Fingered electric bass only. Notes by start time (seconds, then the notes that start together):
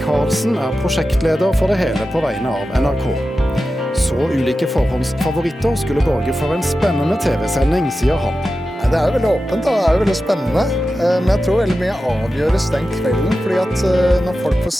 0.14 A1
0.32 A2
0.72 C2
1.53 A1
2.75 C2
3.38 C2
3.56 C3
3.98 E2
4.78 C2
5.60 G1
6.00 F1
6.63 F1
6.81 F2
7.22 A1
8.03 F1
8.84 A#1
9.88 A1
10.46 A#1
11.28 A#1
12.09 G1
12.49 A1
13.11 A1
13.30 A2
13.71 C2
14.51 A1